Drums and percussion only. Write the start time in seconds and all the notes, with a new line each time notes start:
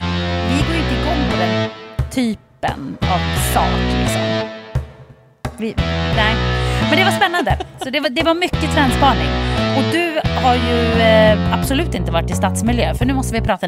0.26 cajon slap
0.44 cajon slap
0.61 cajon bass
0.95 cajon slap
1.31 cajon slap
1.64 cajon slap
1.99 cajon bass
2.33 cajon slap
2.68 cajon slap
3.02 cajon bass
3.21 cajon slap
3.37 cajon bass
3.72 cajon slap
4.07 cajon slap
4.41 cajon slap
4.75 cajon bass
5.10 cajon slap
5.45 cajon slap
5.78 cajon bass
6.13 cajon bass
6.47 cajon slap
6.82 cajon slap
7.16 cajon slap
7.50 cajon bass
7.85 cajon slap
8.20 cajon slap
8.53 cajon bass
8.72 cajon slap
8.88 cajon bass
9.23 cajon slap
9.58 cajon slap
9.91 cajon slap
10.25 cajon bass
10.59 cajon slap
10.93 cajon slap
11.28 cajon bass
11.46 cajon bass
11.63 cajon bass
11.97 cajon slap
12.32 cajon slap
12.67 cajon bass
13.01 cajon bass
13.36 cajon slap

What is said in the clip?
vi går ju inte igång på den typen av sak liksom. Vi, nej, men det var spännande. Så det var, det var mycket trendspaning. Och du har ju eh, absolut inte varit i stadsmiljö, för nu måste vi prata